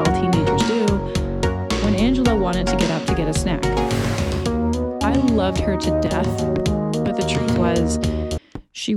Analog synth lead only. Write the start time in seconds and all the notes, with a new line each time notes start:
0.05 F#4
0.33 A#4
4.46 A#3
4.73 B3
5.01 C#4
5.56 D#4
6.11 F#3
6.66 G#3
6.94 A#3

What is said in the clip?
all teenagers do when Angela wanted to get up to get a snack. I loved her to death, but the truth was, she